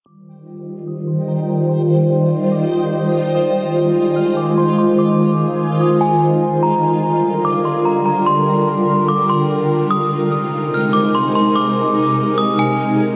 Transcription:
0.05 3.31 D#3 medium
0.05 3.31 G3 medium
0.05 9.88 F4 medium
0.05 6.59 C5 medium
0.05 3.31 C5 medium
0.05 6.59 D#5 medium
0.05 3.31 G5 medium
0.05 0.84 D6 medium
0.87 1.07 D#6 medium
1.07 1.27 C6 medium
1.28 1.48 A#5 medium
1.49 1.69 A#5 medium
1.69 2.48 C6 loud
2.52 2.71 D6 medium
2.72 2.92 C6 medium
3.34 6.60 D#3 medium
3.34 6.59 G#3 medium
3.34 6.59 G#5 medium
3.34 4.13 D#6 loud
4.16 4.36 F6 medium
4.37 4.56 D6 medium
4.58 4.77 C6 medium
4.78 4.98 C6 medium
4.99 5.77 D6 medium
5.81 6.00 D#6 medium
6.01 6.20 G#5 medium
6.63 9.88 D3 medium
6.63 9.88 G3 medium
6.63 13.16 A#4 medium
6.63 9.88 G5 medium
6.63 7.41 A#5 medium
7.45 7.64 D6 medium
7.65 7.85 C6 medium
7.85 8.04 A#5 medium
8.06 8.26 A#5 medium
8.26 9.05 C6 loud
9.08 9.28 D6 medium
9.29 9.49 C6 medium
9.90 13.16 C3 medium
9.90 13.16 G#3 medium
9.90 13.16 D#4 medium
9.90 13.16 C5 medium
9.90 13.16 G#5 medium
9.90 10.69 D#6 medium
10.74 10.94 F6 medium
10.93 11.13 D6 medium
11.15 11.34 C6 medium
11.35 11.55 C6 medium
11.55 12.34 D6 loud
12.38 12.57 D#6 medium
12.59 12.78 G#5 medium

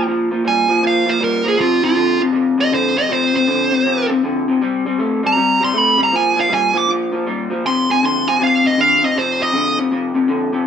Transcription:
0.07 0.28 A#2 medium
0.07 0.29 F3 loud
0.31 0.43 A#2 medium
0.31 0.44 F3 medium
0.44 0.66 A#2 medium
0.44 0.66 G3 loud
0.44 0.83 G#5 medium
0.68 0.81 A#2 medium
0.68 0.81 F3 medium
0.82 1.04 A#2 medium
0.82 1.04 F3 loud
0.87 1.08 F5 medium
1.06 1.19 A#2 medium
1.06 1.19 F3 medium
1.06 1.21 C5 loud
1.20 1.42 A#2 medium
1.20 1.42 G3 medium
1.24 1.46 A#4 loud
1.44 1.57 A#2 medium
1.44 1.57 F3 medium
1.44 1.59 G#4 medium
1.58 1.80 F2 loud
1.58 1.80 C3 loud
1.58 1.83 F4 loud
1.82 1.95 F2 medium
1.82 1.95 C3 medium
1.82 2.20 F4 loud
1.96 2.18 F2 medium
1.96 2.18 D3 loud
2.20 2.32 F2 medium
2.20 2.32 C3 medium
2.33 2.55 F2 medium
2.33 2.55 C3 medium
2.58 2.70 F2 medium
2.58 2.70 C3 medium
2.58 2.73 D#5 loud
2.72 2.93 F2 medium
2.72 2.94 D3 loud
2.72 2.96 C5 loud
2.96 3.08 F2 medium
2.96 3.08 C3 medium
2.96 3.10 D#5 loud
3.09 3.31 F2 medium
3.09 3.31 C3 loud
3.09 3.35 C5 loud
3.34 3.46 F2 medium
3.34 3.46 C3 medium
3.34 4.08 C5 medium
3.47 3.69 F2 medium
3.47 3.69 D3 loud
3.71 3.84 F2 medium
3.71 3.84 C3 medium
3.86 4.07 F2 medium
3.86 4.07 C3 medium
4.09 4.22 F2 medium
4.09 4.22 C3 medium
4.23 4.45 F2 medium
4.23 4.45 D3 medium
4.48 4.60 F2 medium
4.48 4.60 C3 medium
4.61 4.83 C3 medium
4.61 4.83 G3 loud
4.86 4.98 C3 medium
4.86 4.98 G3 medium
4.99 5.21 C3 medium
4.99 5.21 A3 loud
5.23 5.35 C3 medium
5.23 5.35 G3 medium
5.23 5.62 A#5 medium
5.36 5.58 C3 medium
5.36 5.59 G3 loud
5.61 5.72 C3 medium
5.61 5.73 G3 medium
5.61 5.78 C6 loud
5.74 5.96 C3 medium
5.74 5.96 A3 loud
5.78 6.00 B5 loud
5.98 6.11 C3 medium
5.98 6.11 G3 medium
6.03 6.14 A#5 medium
6.12 6.34 A#2 medium
6.12 6.34 F3 loud
6.12 6.38 G#5 loud
6.36 6.48 A#2 medium
6.36 6.49 F3 medium
6.41 6.52 F5 loud
6.49 6.71 A#2 medium
6.49 6.72 G3 loud
6.54 6.76 G#5 loud
6.73 6.86 A#2 medium
6.73 6.87 F3 medium
6.78 6.89 D6 loud
6.88 7.10 A#2 medium
6.88 7.10 F3 loud
7.12 7.24 A#2 medium
7.12 7.25 F3 medium
7.27 7.48 A#2 medium
7.27 7.48 G3 loud
7.50 7.62 A#2 medium
7.50 7.63 F3 medium
7.65 7.86 F2 medium
7.65 7.86 C3 loud
7.65 7.89 C6 loud
7.89 8.01 F2 medium
7.89 8.01 C3 medium
7.89 8.03 G#5 medium
8.03 8.24 F2 medium
8.03 8.24 D3 loud
8.03 8.27 C6 medium
8.27 8.39 F2 medium
8.27 8.39 C3 loud
8.27 8.41 G#5 medium
8.40 8.62 F2 medium
8.40 8.62 C3 loud
8.40 8.65 F5 loud
8.64 8.76 F2 medium
8.64 8.77 C3 medium
8.64 8.81 D#5 medium
8.78 9.00 F2 medium
8.78 9.00 D3 loud
8.78 9.03 F5 loud
9.02 9.14 F2 medium
9.02 9.14 C3 loud
9.02 9.17 D#5 medium
9.16 9.37 F2 medium
9.16 9.38 C3 loud
9.16 9.42 C5 loud
9.40 9.51 F2 medium
9.40 9.53 C3 medium
9.40 9.78 D#5 loud
9.53 9.75 F2 medium
9.53 9.75 D3 loud
9.78 9.90 F2 medium
9.78 9.90 C3 loud
9.91 10.13 F2 medium
9.91 10.14 C3 loud
10.14 10.27 F2 medium
10.14 10.28 C3 loud
10.28 10.51 F2 medium
10.28 10.51 D3 loud
10.52 10.66 F2 medium
10.52 10.66 C3 loud

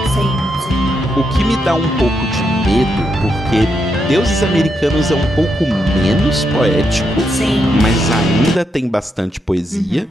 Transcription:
0.04 0.36 C2 medium
0.04 0.32 C3 medium
0.04 2.04 C6 loud
0.04 kick medium
0.04 floor tom medium
0.38 floor tom medium
0.55 floor tom medium
0.70 1.01 C2 medium
0.70 1.01 C3 loud
0.70 1.02 C4 loud
0.70 kick loud
0.88 floor tom medium
1.02 1.33 C2 medium
1.02 1.29 C3 medium
1.02 mid tom medium
1.34 1.96 C3 loud
1.34 2.00 C4 medium
1.34 2.01 C5 loud
1.34 kick loud
1.34 floor tom medium
1.84 floor tom medium
1.99 2.61 A2 medium
1.99 2.63 A3 loud
1.99 2.64 A4 loud
1.99 2.31 A5 medium
1.99 kick loud
2.32 2.65 A5 loud
2.32 floor tom medium
2.64 2.95 G1 medium
2.64 2.95 G2 loud
2.64 2.96 G3 loud
2.64 3.14 G5 medium
2.64 kick loud
2.64 floor tom medium
2.96 3.27 G1 medium
2.96 3.22 G2 medium
2.96 floor tom medium
3.14 3.30 A5 medium
3.14 floor tom medium
3.28 3.59 G1 medium
3.28 3.54 G2 medium
3.28 3.62 G5 medium
3.45 floor tom medium
3.60 4.22 F2 medium
3.60 4.24 F3 medium
3.60 4.24 F4 loud
3.60 3.92 E5 medium
3.60 kick loud
3.60 mid tom medium
3.94 7.12 D5 medium
3.94 floor tom medium
4.25 4.56 G2 medium
4.25 4.57 G3 medium
4.25 4.57 G4 loud
4.25 kick loud
4.42 floor tom medium
4.59 muted distorted electric guitar stroke medium
4.59 muted fingered electric bass stroke soft
4.90 5.20 F2 medium
4.90 5.22 F3 medium
4.90 5.22 F4 loud
4.90 kick loud
4.90 floor tom medium
5.23 5.53 G1 medium
5.23 5.49 G2 medium
5.23 kick loud
5.23 floor tom medium
5.71 floor tom medium
5.87 6.17 G1 medium
5.87 6.19 G2 medium
5.87 6.19 G3 loud
5.87 kick loud
6.03 floor tom medium
6.19 6.80 D2 medium
6.19 6.82 D3 loud
6.19 6.82 D4 loud
6.19 kick loud
6.19 mid tom medium
6.51 floor tom medium
6.83 7.14 A1 medium
6.83 7.14 A2 medium
6.83 7.14 A3 medium
6.83 kick loud
7.00 floor tom medium
7.14 7.77 C2 medium
7.14 7.79 C3 loud
7.14 7.79 C4 loud
7.14 snare medium
7.47 floor tom medium
7.47 mid tom medium
7.64 floor tom medium
7.79 8.57 E1 medium
7.79 8.57 E2 loud
7.79 8.57 E3 loud
7.79 kick loud
7.79 crash loud
8.12 ride medium
8.45 snare loud
8.45 ride loud

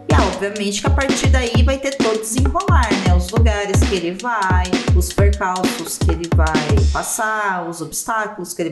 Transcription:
0.10 kick loud
0.10 closed hi-hat medium
0.18 snare loud
0.33 closed hi-hat soft
0.56 closed hi-hat medium
0.78 closed hi-hat medium
0.86 kick medium
0.86 cross-stick medium
1.01 closed hi-hat medium
1.09 snare loud
1.24 kick loud
1.24 closed hi-hat soft
1.47 closed hi-hat medium
1.55 kick loud
1.92 closed hi-hat medium
2.00 snare loud
2.15 closed hi-hat soft
2.37 kick medium
2.37 closed hi-hat medium
2.45 cross-stick medium
2.60 closed hi-hat medium
2.68 kick loud
2.83 closed hi-hat medium
2.91 snare loud
3.06 kick loud
3.06 closed hi-hat medium
3.29 closed hi-hat medium
3.36 kick loud
3.74 kick loud
3.74 closed hi-hat medium
3.82 snare loud
3.97 closed hi-hat soft
4.19 closed hi-hat medium
4.42 closed hi-hat medium
4.50 kick medium
4.50 cross-stick medium
4.65 closed hi-hat medium
4.73 snare loud
4.88 kick loud
4.88 closed hi-hat medium
5.10 closed hi-hat medium
5.18 kick loud
5.33 closed hi-hat soft
5.56 closed hi-hat medium
5.64 snare loud
5.79 closed hi-hat soft
5.86 cross-stick soft
6.01 kick medium
6.01 closed hi-hat medium
6.09 cross-stick medium
6.24 closed hi-hat soft
6.32 kick medium
6.47 closed hi-hat medium
6.55 snare loud
6.69 kick loud
6.69 closed hi-hat soft
6.77 kick loud
6.77 crash medium

